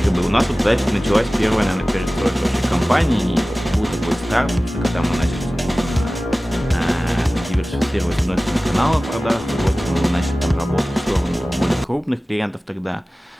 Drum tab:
HH |x-x-xxxxxxxxx-xx|xxx-xxx-xxxxxxxx|x-x-xxx-x-x-x-x-|x-x-x-xxx-x-x-o-|
SD |-o--o-o-oo-ooooo|oo--o-oooooooooo|-o--o-oo-o-ooo--|----o-oo-o---ooo|
BD |o---------------|----------------|o-------o-------|-o------o-------|

HH |x-x-xxx-x-xxx-x-|x-x-x-x-x-xxxxx-|x-x-xxx-x-x-x-x-|x-x-x-xxx-x-x-o-|
SD |-o--o-o--oo-oo-o|----o--o--oooooo|-o--o-oo-o-ooo--|----o-oo-o---ooo|
BD |o-------o-----o-|-o------o-------|o-------o-------|-o------o-------|